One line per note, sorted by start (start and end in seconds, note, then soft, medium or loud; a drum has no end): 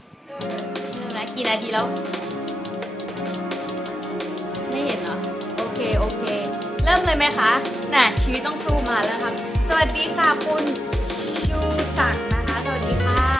0.39 0.89 F#3 medium
0.39 11.41 F#3 medium
0.39 0.90 G#3 medium
0.39 0.91 C#4 medium
0.39 5.89 D#4 medium
0.39 11.41 F4 medium
0.39 11.41 G#4 medium
0.39 5.89 C#5 medium
0.39 closed hi-hat medium
0.44 0.92 F4 loud
0.50 snare soft
0.58 closed hi-hat medium
0.76 snare loud
0.76 closed hi-hat medium
0.84 snare soft
0.90 1.75 F#3 medium
0.90 1.77 G#3 medium
0.90 1.77 C#4 medium
0.90 closed hi-hat medium
0.95 1.78 F4 medium
1.02 closed hi-hat soft
1.10 closed hi-hat medium
1.27 closed hi-hat medium
1.45 snare loud
1.45 closed hi-hat medium
1.62 closed hi-hat medium
1.77 2.27 F#3 medium
1.77 2.28 G#3 medium
1.77 2.29 C#4 medium
1.77 closed hi-hat medium
1.81 2.30 F4 loud
1.96 closed hi-hat medium
2.05 snare soft
2.13 snare loud
2.13 closed hi-hat medium
2.22 snare soft
2.28 3.13 F#3 medium
2.28 3.14 G#3 medium
2.28 3.15 C#4 medium
2.28 closed hi-hat medium
2.33 3.16 F4 medium
2.48 closed hi-hat medium
2.65 closed hi-hat medium
2.74 closed hi-hat soft
2.82 snare loud
2.82 closed hi-hat medium
3.00 closed hi-hat medium
3.08 snare soft
3.14 3.65 F#3 medium
3.14 3.66 G#3 medium
3.14 3.67 C#4 medium
3.14 closed hi-hat medium
3.19 3.68 F4 loud
3.26 snare soft
3.34 closed hi-hat medium
3.51 snare loud
3.51 closed hi-hat medium
3.60 snare soft
3.66 4.51 F#3 medium
3.66 4.52 G#3 medium
3.66 4.53 C#4 medium
3.66 closed hi-hat medium
3.71 4.54 F4 medium
3.77 closed hi-hat soft
3.86 closed hi-hat medium
4.03 closed hi-hat medium
4.20 snare loud
4.20 closed hi-hat medium
4.38 closed hi-hat medium
4.52 5.03 F#3 medium
4.52 5.04 G#3 medium
4.52 5.05 C#4 medium
4.52 closed hi-hat medium
4.57 5.06 F4 loud
4.72 closed hi-hat medium
4.81 snare soft
4.89 snare loud
4.89 closed hi-hat medium
4.98 snare soft
5.04 5.64 F#3 medium
5.04 5.65 G#3 medium
5.04 5.66 C#4 medium
5.04 closed hi-hat medium
5.09 5.67 F4 medium
5.24 closed hi-hat medium
5.41 closed hi-hat medium
5.50 closed hi-hat soft
5.58 snare loud
5.58 closed hi-hat medium
5.66 5.73 F#3 medium
5.66 5.73 G#3 medium
5.66 5.74 C#4 medium
5.66 5.74 D#4 medium
5.74 5.90 F#3 medium
5.74 5.89 G#3 medium
5.74 5.91 C#4 medium
5.74 5.91 D#4 medium
5.74 closed hi-hat medium
5.84 snare soft
5.90 6.41 G#3 medium
5.90 6.42 A#3 medium
5.90 6.43 C#4 medium
5.90 11.41 A#4 medium
5.90 kick loud
5.90 closed hi-hat medium
5.95 6.44 F4 loud
6.02 snare soft
6.10 closed hi-hat medium
6.27 snare loud
6.27 closed hi-hat medium
6.36 snare soft
6.42 7.27 G#3 medium
6.42 7.28 A#3 medium
6.42 7.29 C#4 medium
6.42 closed hi-hat medium
6.47 7.30 F4 medium
6.53 closed hi-hat soft
6.62 closed hi-hat medium
6.79 kick loud
6.79 closed hi-hat medium
6.96 snare loud
6.96 closed hi-hat medium
7.05 kick medium
7.13 closed hi-hat medium
7.28 7.79 G#3 medium
7.28 7.80 A#3 medium
7.28 7.81 C#4 medium
7.28 closed hi-hat medium
7.33 7.82 F4 loud
7.48 closed hi-hat medium
7.57 snare soft
7.65 snare loud
7.65 closed hi-hat medium
7.74 snare soft
7.80 8.65 G#3 medium
7.80 8.66 A#3 medium
7.80 8.67 C#4 medium
7.80 closed hi-hat medium
7.85 8.68 F4 medium
8.00 closed hi-hat medium
8.17 kick loud
8.17 closed hi-hat medium
8.26 closed hi-hat soft
8.34 snare loud
8.34 closed hi-hat medium
8.51 closed hi-hat medium
8.60 snare soft
8.66 9.16 G#3 medium
8.66 9.18 A#3 medium
8.66 9.19 C#4 medium
8.66 kick loud
8.66 closed hi-hat medium
8.71 9.20 F4 loud
8.77 snare soft
8.86 closed hi-hat medium
9.03 snare loud
9.03 closed hi-hat medium
9.12 snare soft
9.18 10.03 G#3 medium
9.18 10.04 A#3 medium
9.18 10.05 C#4 medium
9.18 closed hi-hat medium
9.23 10.06 F4 medium
9.29 closed hi-hat soft
9.38 closed hi-hat medium
9.55 kick loud
9.55 closed hi-hat medium
9.72 snare loud
9.72 closed hi-hat medium
9.81 kick medium
9.89 closed hi-hat medium
9.98 snare soft
10.04 10.54 G#3 loud
10.04 10.56 A#3 medium
10.04 10.57 C#4 medium
10.04 closed hi-hat medium
10.09 10.58 F4 loud
10.24 snare loud
10.24 closed hi-hat medium
10.32 snare soft
10.41 snare loud
10.41 closed hi-hat medium
10.50 snare soft
10.56 11.16 G#3 medium
10.56 11.17 A#3 medium
10.56 11.17 C#4 medium
10.56 snare medium
10.56 closed hi-hat medium
10.61 11.18 F4 medium
10.67 snare medium
10.67 closed hi-hat medium
10.75 closed hi-hat medium
10.93 kick loud
10.93 snare loud
10.93 closed hi-hat medium
11.01 snare soft
11.10 snare loud
11.10 closed hi-hat medium
11.18 11.24 G#3 medium
11.18 11.25 A#3 medium
11.18 11.25 C#4 medium
11.18 11.26 D#4 medium
11.18 snare soft
11.26 11.42 G#3 medium
11.26 11.42 A#3 medium
11.26 11.43 C#4 medium
11.26 11.43 D#4 medium
11.26 closed hi-hat medium
11.36 snare loud
11.36 closed hi-hat medium
11.42 12.12 D#2 loud
11.42 11.92 F#3 loud
11.42 11.94 G#3 medium
11.42 11.95 C#4 medium
11.42 13.37 G#4 medium
11.42 13.37 F5 medium
11.42 13.37 C#6 medium
11.42 kick loud
11.42 closed hi-hat medium
11.47 11.95 F4 loud
11.53 snare soft
11.62 11.94 G#4 loud
11.62 closed hi-hat medium
11.71 snare medium
11.79 snare loud
11.79 closed hi-hat medium
11.88 snare soft
11.94 12.79 F#3 medium
11.94 12.80 G#3 medium
11.94 12.81 C#4 medium
11.94 snare soft
11.94 closed hi-hat medium
11.94 closed hi-hat loud
11.99 12.82 F4 medium
12.05 closed hi-hat soft
12.13 12.46 A#4 loud
12.13 closed hi-hat medium
12.31 12.90 D#2 medium
12.31 kick loud
12.31 closed hi-hat medium
12.48 snare loud
12.48 closed hi-hat medium
12.57 snare medium
12.65 12.84 C#5 loud
12.65 closed hi-hat loud
12.65 closed hi-hat medium
12.80 13.30 F#3 loud
12.80 13.32 G#3 medium
12.80 13.33 C#4 medium
12.80 12.99 D#5 loud
12.80 closed hi-hat medium
12.85 13.33 F4 loud
12.91 13.16 F#2 medium
13.00 13.18 B4 loud
13.00 closed hi-hat medium
13.09 snare soft
13.17 13.37 D#2 medium
13.17 13.37 C#5 loud
13.17 snare loud
13.17 closed hi-hat medium
13.26 snare soft
13.32 13.37 F#3 medium
13.32 13.37 G#3 medium